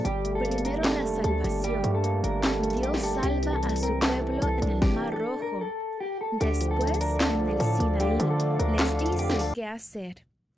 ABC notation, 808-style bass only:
X:1
M:4/4
L:1/16
Q:1/4=151
K:Dm
V:1 name="808-style bass" clef=bass
G,,,8- G,,, F,,,3 D,,2 G,,,2- | G,,,2 G,,4 G,,,4- G,,, B,,,2- B,,,/2 G,,,2- G,,,/2 | C,,12 C,,2 C,,2 | z16 |
D,,8- D,, C,,3 A,,2 D,,2- | D,,2 D,4 D,,4- D,, F,,2- F,,/2 D,,2- D,,/2 |]